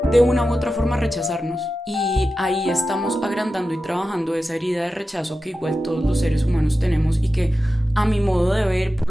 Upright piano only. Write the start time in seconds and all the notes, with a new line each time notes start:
0.03 C4 E4 F4 A4
2.65 C4 E4 F4 C5
3.03 A#3 B3 D#4 F4
5.30 D#5
5.54 G5
5.65 B3 D#4 F4 G4
5.97 C4
6.01 D4
6.06 G4
6.11 B3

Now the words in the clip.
de una u otra forma rechazarnos. Y ahí estamos agrandando y trabajando esa herida de rechazo que igual todos los seres humanos tenemos y que a mi modo de ver, por